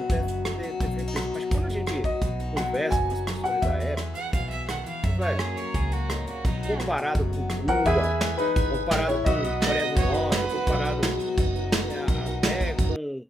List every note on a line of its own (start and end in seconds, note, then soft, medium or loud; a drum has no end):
0.00 0.45 F#3 medium
0.00 0.28 B3 medium
0.00 0.98 D#4 medium
0.00 0.63 F#4 medium
0.09 0.60 F#1 medium
0.09 0.81 F#2 medium
0.09 kick loud
0.09 closed hi-hat medium
0.28 1.02 B3 medium
0.28 closed hi-hat medium
0.45 1.15 F#3 medium
0.45 cross-stick loud
0.45 closed hi-hat medium
0.63 1.34 F#4 medium
0.63 closed hi-hat medium
0.80 1.31 B1 medium
0.80 1.51 B2 medium
0.80 kick medium
0.80 closed hi-hat medium
0.99 1.08 C#4 medium
0.99 closed hi-hat medium
1.08 2.22 D#4 soft
1.16 1.85 F#3 medium
1.16 1.70 B3 medium
1.16 cross-stick medium
1.16 closed hi-hat medium
1.34 2.04 F#4 medium
1.34 closed hi-hat medium
1.51 2.01 F#1 medium
1.51 2.22 F#2 medium
1.51 kick loud
1.51 closed hi-hat medium
1.69 2.57 B3 medium
1.69 closed hi-hat medium
1.86 2.20 F#3 medium
1.86 cross-stick loud
1.86 closed hi-hat medium
2.04 2.74 F#4 medium
2.04 2.37 D#5 medium
2.04 kick medium
2.04 closed hi-hat medium
2.21 2.72 B1 loud
2.21 2.92 B2 medium
2.21 kick medium
2.21 closed hi-hat medium
2.40 3.61 D#4 medium
2.40 closed hi-hat medium
2.56 3.27 F#3 medium
2.56 3.10 B3 medium
2.56 2.89 F#5 medium
2.56 cross-stick medium
2.56 closed hi-hat medium
2.74 3.45 F#4 medium
2.74 closed hi-hat soft
2.90 3.42 F#1 medium
2.90 3.63 F#2 medium
2.90 3.46 G#5 medium
2.90 kick loud
2.90 closed hi-hat medium
3.10 3.61 B3 medium
3.10 closed hi-hat medium
3.27 3.61 F#3 medium
3.27 cross-stick loud
3.27 closed hi-hat medium
3.44 3.63 F#4 medium
3.44 3.61 F#5 medium
3.44 closed hi-hat medium
3.62 4.13 E2 medium
3.62 4.85 E3 medium
3.62 4.12 E5 medium
3.62 kick medium
3.62 closed hi-hat medium
3.80 4.16 G#4 medium
3.80 closed hi-hat medium
3.97 5.02 B3 medium
3.97 4.51 E4 medium
3.97 cross-stick medium
3.97 closed hi-hat medium
4.15 5.02 G#4 medium
4.15 4.32 F#5 medium
4.15 closed hi-hat medium
4.33 4.83 B1 medium
4.33 4.69 B2 medium
4.33 4.49 F5 medium
4.33 kick loud
4.33 closed hi-hat medium
4.50 5.02 E4 medium
4.50 4.67 E5 medium
4.50 closed hi-hat medium
4.68 4.87 D#3 medium
4.68 4.85 F#5 medium
4.68 cross-stick loud
4.68 closed hi-hat medium
4.86 5.04 E3 medium
4.86 5.05 F5 medium
4.86 closed hi-hat medium
5.03 5.54 F#2 medium
5.03 6.10 F#2 medium
5.03 5.20 E5 medium
5.03 kick medium
5.03 closed hi-hat medium
5.21 6.45 C#4 soft
5.21 5.41 C#5 medium
5.21 closed hi-hat medium
5.39 6.43 F#3 medium
5.39 5.92 A#3 medium
5.39 5.57 G#4 medium
5.39 cross-stick loud
5.39 closed hi-hat medium
5.56 6.43 A#4 medium
5.56 5.77 C#5 medium
5.56 closed hi-hat medium
5.74 6.25 C#2 medium
5.74 6.43 C#3 medium
5.74 5.94 G#4 medium
5.74 kick medium
5.74 closed hi-hat medium
5.92 6.43 A#3 soft
5.92 6.12 F#4 medium
5.92 closed hi-hat medium
6.10 6.27 G#2 medium
6.10 6.27 D#4 medium
6.10 cross-stick loud
6.10 closed hi-hat medium
6.27 6.45 A#2 medium
6.27 6.47 F#4 medium
6.27 closed hi-hat medium
6.45 6.95 B1 medium
6.45 7.86 B2 medium
6.45 6.79 F#3 medium
6.45 6.80 B3 medium
6.45 6.61 D#4 medium
6.45 6.62 D#4 medium
6.45 6.97 F#4 medium
6.45 kick loud
6.45 closed hi-hat medium
6.62 6.79 D#4 medium
6.62 7.84 D#4 medium
6.62 closed hi-hat medium
6.80 7.49 F#3 medium
6.80 7.33 B3 soft
6.80 cross-stick medium
6.80 closed hi-hat medium
6.98 7.67 F#4 medium
6.98 closed hi-hat medium
7.15 7.65 F#1 medium
7.15 7.86 F#2 medium
7.15 kick loud
7.15 closed hi-hat medium
7.33 7.84 B3 medium
7.33 closed hi-hat medium
7.50 7.84 F#3 medium
7.50 cross-stick medium
7.50 closed hi-hat medium
7.68 7.86 F#4 medium
7.68 7.85 A#4 medium
7.68 7.85 F#5 loud
7.68 kick medium
7.68 closed hi-hat medium
7.85 8.36 E2 medium
7.85 9.27 E3 medium
7.85 8.12 E4 medium
7.85 8.12 G#4 medium
7.85 8.38 G#4 medium
7.85 8.35 G#4 medium
7.85 8.12 B4 medium
7.85 9.25 B4 medium
7.85 8.40 E5 loud
7.85 9.26 G#5 medium
7.85 kick medium
7.85 closed hi-hat medium
8.03 8.12 C#4 soft
8.03 closed hi-hat medium
8.20 8.91 B3 medium
8.20 8.47 E4 medium
8.20 8.47 G#4 medium
8.20 8.48 B4 medium
8.20 snare loud
8.20 closed hi-hat medium
8.38 9.05 D#4 medium
8.38 8.56 G#4 medium
8.38 9.11 B4 medium
8.38 closed hi-hat medium
8.56 8.86 G#1 medium
8.56 8.83 E4 medium
8.56 8.83 G#4 medium
8.56 9.08 G#4 medium
8.56 8.83 B4 medium
8.56 kick loud
8.56 closed hi-hat medium
8.74 closed hi-hat medium
8.91 9.21 A#1 medium
8.91 9.44 B3 medium
8.91 9.18 E4 medium
8.91 9.18 G#4 medium
8.91 9.18 C#5 medium
8.91 snare loud
8.91 closed hi-hat medium
9.07 9.26 E4 medium
9.07 9.25 G#4 medium
9.07 9.25 C#5 medium
9.07 closed hi-hat medium
9.25 9.77 B1 loud
9.25 9.97 B2 medium
9.25 12.96 B3 medium
9.25 9.97 D#4 medium
9.25 9.54 D#4 medium
9.25 9.59 F#4 medium
9.25 9.54 F#4 medium
9.25 9.54 B4 medium
9.25 9.58 D#5 medium
9.25 9.47 E5 medium
9.25 kick loud
9.25 closed hi-hat medium
9.44 10.85 B3 medium
9.44 12.96 D#5 medium
9.44 closed hi-hat medium
9.62 10.32 F#3 medium
9.62 9.88 D#4 medium
9.62 9.89 F#4 medium
9.62 9.89 B4 medium
9.62 9.96 D#5 loud
9.62 snare loud
9.62 closed hi-hat medium
9.79 10.51 F#4 medium
9.79 closed hi-hat medium
9.96 10.47 F#1 medium
9.96 10.67 F#2 medium
9.96 10.23 D#4 medium
9.96 10.68 D#4 medium
9.96 10.24 F#4 medium
9.96 10.24 B4 loud
9.96 10.16 C#5 medium
9.96 kick loud
9.96 closed hi-hat medium
10.14 10.31 B4 medium
10.14 closed hi-hat medium
10.32 11.03 F#3 medium
10.32 10.59 D#4 medium
10.32 10.59 F#4 medium
10.32 11.00 B4 medium
10.32 10.59 B4 medium
10.32 snare loud
10.32 closed hi-hat medium
10.49 11.21 F#4 medium
10.49 closed hi-hat medium
10.67 11.17 B1 medium
10.67 11.38 B2 medium
10.67 10.94 D#4 loud
10.67 11.38 D#4 medium
10.67 10.94 F#4 medium
10.67 10.94 B4 loud
10.67 kick loud
10.67 closed hi-hat medium
10.85 12.26 B3 medium
10.85 closed hi-hat medium
11.02 11.73 F#3 medium
11.02 11.29 D#4 medium
11.02 11.29 F#4 medium
11.02 11.29 G#4 medium
11.02 snare loud
11.02 closed hi-hat medium
11.20 11.91 F#4 medium
11.20 closed hi-hat medium
11.37 11.88 F#1 medium
11.37 12.08 F#2 medium
11.37 11.64 D#4 medium
11.37 12.09 D#4 medium
11.37 11.64 F#4 medium
11.37 11.64 B4 loud
11.37 kick loud
11.37 closed hi-hat medium
11.56 closed hi-hat medium
11.72 12.44 F#3 medium
11.72 11.99 D#4 medium
11.72 11.99 F#4 medium
11.72 11.99 B4 loud
11.72 snare loud
11.72 closed hi-hat medium
11.90 12.62 F#4 medium
11.90 closed hi-hat medium
12.08 12.58 B1 medium
12.08 12.79 B2 medium
12.08 12.35 D#4 medium
12.08 12.80 D#4 medium
12.08 12.35 F#4 medium
12.08 12.35 A#4 loud
12.08 kick loud
12.08 closed hi-hat medium
12.26 12.96 B3 medium
12.26 closed hi-hat medium
12.43 12.96 F#3 medium
12.43 12.70 D#4 medium
12.43 12.70 F#4 medium
12.43 12.70 B4 medium
12.43 snare loud
12.43 closed hi-hat medium
12.61 12.96 F#4 medium
12.61 kick medium
12.61 closed hi-hat medium
12.78 12.96 F#1 medium
12.78 12.96 F#2 medium
12.78 12.96 D#4 medium
12.78 12.96 F#4 medium
12.78 12.96 B4 loud
12.78 kick loud
12.78 closed hi-hat medium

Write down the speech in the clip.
até ter, ter feito isso, mas quando a gente conversa com as pessoas da época, velho, comparado com Cuba, comparado com Coreia do Norte, comparado né, até com,